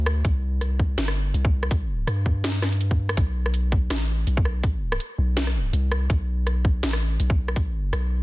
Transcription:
Already playing: D2
0.06 cross-stick
0.25 C2, kick, closed hi-hat
0.61 cross-stick, closed hi-hat
0.80 kick
0.98 G1, snare, closed hi-hat
1.08 cross-stick
1.34 C2, closed hi-hat
1.45 kick
1.63 cross-stick
1.71 kick, closed hi-hat
2.07 G2, cross-stick, closed hi-hat
2.26 kick
2.44 snare, closed hi-hat
2.62 cross-stick, snare
2.72 closed hi-hat
2.81 closed hi-hat
2.91 kick
3.09 cross-stick, closed hi-hat
3.17 B1, kick, closed hi-hat
3.46 cross-stick
3.54 closed hi-hat
3.72 kick
3.90 A1, cross-stick, snare, closed hi-hat
4.27 B1, closed hi-hat
4.37 kick
4.45 cross-stick
4.63 kick, closed hi-hat
4.92 cross-stick
5.00 closed hi-hat
5.18 B1
5.37 snare, closed hi-hat
5.47 cross-stick
5.73 C2, closed hi-hat
5.92 cross-stick
6.10 kick, closed hi-hat
6.47 cross-stick, closed hi-hat
6.65 kick
6.83 A1, snare, closed hi-hat
6.93 cross-stick
7.20 B1, closed hi-hat
7.30 kick
7.48 cross-stick
7.56 kick, closed hi-hat
7.93 B1, cross-stick, closed hi-hat

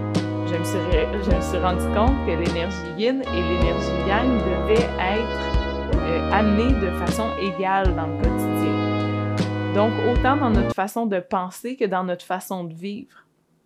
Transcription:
Already playing: G#2 B3 D#4 F#4 G#4 D#5
0.14 D#4 F#4 B4, snare, clap, ride
0.54 ride
0.92 C#2, kick, ride
1.27 D#3 A#3 C#4 D#5
1.31 D#2 G4 A#4 C#5 G5, kick, ride
1.69 C#4 G4 A#4, ride
2.07 kick, ride
2.46 A#4, snare, clap, ride
2.85 ride
3.23 D#2 E4 G#4 C#5, ride
3.58 B3 C#4, ride
3.62 C#2 C#3 E4 G#4, kick
3.66 C#5
4.00 ride
4.39 ride
4.77 E4 G#4 B4, snare, clap, ride
5.16 ride
5.54 C#2, kick, ride
5.89 C#4 A#4
5.93 D#2 D#3 D#4 E4 G4 A#4 D#5, kick, ride
5.97 C#5
6.01 G5
6.31 ride
6.69 D#5, kick, ride
7.07 C#5, snare, clap, ride
7.46 ride
7.85 G2 B3 D#4 G#4, kick, ride
8.20 G#2 G#3 B3, kick, ride
8.24 D#4 F#4
8.28 B4
8.62 ride
9.00 ride
9.38 D#4 F#4 B4, snare, clap, ride
9.78 ride
10.15 G#2, kick, ride
10.51 A#2 G#3 A#3 C4, kick, ride
10.55 A#2 F4 G#4 A#4 D5
10.61 D4

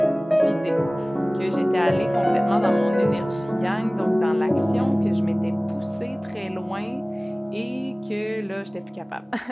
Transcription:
0.00 E3 C#4 G#4 E5
0.31 D#5
0.40 E3 C#4 G#4 C#5
0.68 B4
0.76 C#2 A4
1.15 F#3 C#4 F#4
1.53 F#3 C#4 F#4
1.87 C#2 C#5
2.14 F5
2.23 G#3 B3 F4 F#5
2.54 F5
2.63 G#3 B3 F4 C#5
2.93 B4
3.02 C#2 A4
3.48 F#3 A3 F#4
3.99 F#3 A3 F#4
4.49 C#2 G#2 E3 G#3 C#4 E4 C#5

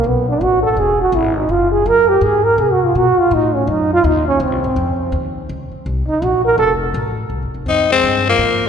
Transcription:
0.04 B1 B3
0.29 D4
0.41 A1 F#4
0.63 A4
0.77 E1 G#4
1.01 F#4
1.12 G#1 E4
1.36 D#4
1.49 F#1 F4
1.71 G#4
1.86 F#2 A#4
2.09 G4
2.21 G#2 G#4
2.45 A#4
2.58 C3 G#4
2.72 F#4
2.84 F4
2.95 B2 F#4
3.18 F4, muted upright bass stroke
3.31 A2 D#4
3.54 C#4
3.67 F#2 D#4
3.93 F4
4.04 D#2 D#4
4.28 C#4
4.40 C#2 C4
4.52 C2
4.64 G#1
4.76 F2
5.12 D#2
5.49 C#2
5.72 muted upright bass stroke
5.86 C2
6.08 D#4, muted upright bass stroke
6.22 A#1 F#4
6.45 A#4
6.58 F1 A4
6.94 A1
7.30 C2
7.43 G#1
7.54 F1
7.66 F2 C4 D#4
7.90 G#3 C4
8.03 G2
8.28 F3 A#3
8.38 G#2
8.65 F3

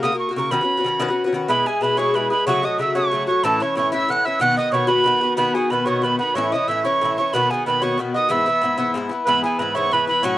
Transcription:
0.03 C#3 A#3 F#4 A#4 D#6
0.12 A#3 F#4 A#4
0.19 C#6
0.29 A#3 F#4 A#4
0.36 C#3 A#3 F#4 A#4 C#6
0.51 D#3 C#4 F#4 B4 B5
0.61 C#4 F#4 B4
0.77 C#4 F#4 B4
0.84 D#3 C#4 F#4 B4
1.00 D#3 C#4 F#4 B4
1.08 C#4 F#4 B4
1.24 C#4 F#4 B4
1.33 D#3 C#4 F#4 B4
1.48 B2 G#3 E4 G#4 B4 B5
1.65 G#3 E4 G#4 G#5
1.81 B2 G#3 E4 G#4 B4 B5
1.97 B2 G#3 E4 G#4 C#5 C#6
2.13 B2 G#3 E4 B4 B5
2.18 G#4
2.30 G#3 E4 G#4 B4 B5
2.46 C#3 F#3 A3 F#4 C#5 C#6
2.63 F#3 A3 F#4 D#5 D#6
2.78 C#3 F#3 A3 F#4 E5 E6
2.95 C#3 F#3 A3 F#4 C#5 C#6
3.06 C#5
3.11 C#3 F#3 A3 F#4
3.18 C#5
3.27 F#3 A3 F#4 C#5 C#6
3.43 A2 E3 C#4 E4 A4 A5
3.60 E3 C#4 E4 C#5 C#6
3.75 A2 E3 C#4 E4 C#5 C#6
3.92 A2 E3 C#4 E4 E5 E6
4.08 A2 E3 C#4 E4 F#5 F#6
4.24 E3 C#4 E4 E5 E6
4.40 B2 D#3 B3 F#4 F#5 F#6
4.57 D#3 B3 F#4 D#5 D#6
4.72 B2 D#3 B3 F#4 C#5 C#6
4.87 B2 D#3 B3 F#4 B4 B5
5.04 B2 D#3 B3 F#4
5.21 D#3 B3 F#4
5.36 B2 D#3 B3 F#4 B4 B5
5.54 D#3 B3 F#4 G#4 G#5
5.70 B2 D#3 B3 F#4 B4 B5
5.85 B2 D#3 B3 F#4 C#5 C#6
6.02 B2 D#3 B3 F#4 B4 B5
6.18 B3 F#4 B4 B5
6.22 D#3
6.34 A2 E3 C#4 C#5 C#6
6.38 E4
6.52 E3 C#4 E4 D#5 D#6
6.68 A2 E3 C#4 E4 E5 E6
6.83 A2 E3 C#4 E4 C#5 C#6
7.01 A2 E3 C#4 E4
7.17 E3 C#4 E4 C#5 C#6
7.33 B2 D#3 B3 F#4 B4 B5
7.50 D#3 B3 F#4 G#4 G#5
7.66 B2 D#3 B3 F#4 B4 B5
7.81 B2 D#3 B3 F#4 C#5 C#6
7.98 B2 D#3 B3 F#4
8.14 D#3 B3 F#4 D#5 D#6
8.29 G#2 E3 B3 E4 E5 E6
8.46 E3 B3 E4
8.62 G#2 E3 B3 E4
8.78 G#2 E3 B3 E4
8.94 G#2 E3 B3 E4
9.09 E3 B3 E4
9.25 G#2 E3 B3 E4 B4 B5
9.42 B3 E4 G#4 G#5
9.47 E3
9.58 G#2 E3 B3 B4 B5
9.62 E4
9.74 G#2 E3 B3 E4 C#5 C#6
9.91 G#2 E3 B3 E4 B4 B5
10.07 E3 B3 E4 B5
10.22 A2 F#3 C#4 F#4 C#5 C#6

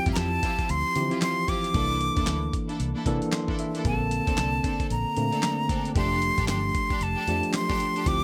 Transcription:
Already playing: F3 C4 E4 G4
0.06 G2 C4 E4 F4 G4, kick, closed hi-hat
0.13 A#5, snare, clap, closed hi-hat
0.17 F2 A5
0.42 C4 E4 F4 G4, kick, closed hi-hat
0.59 kick, closed hi-hat
0.69 D2 C6, closed hi-hat
0.95 D3 E3 C4 E4 G4, closed hi-hat
1.02 F3
1.11 C4 E4 F4 G4, closed hi-hat
1.21 C6, snare, clap, closed hi-hat
1.47 C4 E4 F4 G4 D6, kick, closed hi-hat
1.64 closed hi-hat
1.74 C2 E3 A#3 D4 E4 A4, kick, closed hi-hat
2.01 closed hi-hat
2.16 E2 A#3 D4 E4 A4, kick, closed hi-hat
2.27 D2, snare, clap, closed hi-hat
2.53 kick, closed hi-hat
2.69 A#3 D4 E4 A4, closed hi-hat
2.80 C2, closed hi-hat
2.95 A#3 D4 E4 A4
3.06 C3 E3 A#3 D4 A4, kick, closed hi-hat
3.22 closed hi-hat
3.32 C6, snare, clap, closed hi-hat
3.48 A#3 D4 E4 A4, kick
3.59 E5, closed hi-hat
3.74 A#3 D4 E4 A4, closed hi-hat
3.85 A#1 D3 A#3 C4 G#4 A5, kick, closed hi-hat
3.93 A4
4.11 closed hi-hat
4.27 D2 C4 D4 A4, kick, closed hi-hat
4.37 C2, snare, clap, closed hi-hat
4.63 C4 D4 A4, kick, closed hi-hat
4.80 kick, closed hi-hat
4.90 A#1 A#5, closed hi-hat
5.17 A#2 D3 A3 A#3 C4, closed hi-hat
5.32 C4 D4 A4, closed hi-hat
5.43 snare, clap, closed hi-hat
5.69 C4 D4 A4, kick, closed hi-hat
5.85 closed hi-hat
5.95 F1 F3 A3 D4 G4 A4 C6, kick, closed hi-hat
6.22 closed hi-hat
6.38 A1 D4 G4 A4, kick, closed hi-hat
6.48 G1 C6, snare, clap, closed hi-hat
6.75 kick, closed hi-hat
6.90 D4 G4 A4, kick, closed hi-hat
7.01 F1 A5, closed hi-hat
7.16 D4 G4 A4
7.27 F2 F3 A3 D4 G4, closed hi-hat
7.43 closed hi-hat
7.53 C6, snare, clap, closed hi-hat
7.69 D4 G4 A4, kick, snare
7.80 closed hi-hat
7.95 D4 G4 A4, closed hi-hat
8.06 D2 F3 C4 E4 G4 D6, kick, closed hi-hat

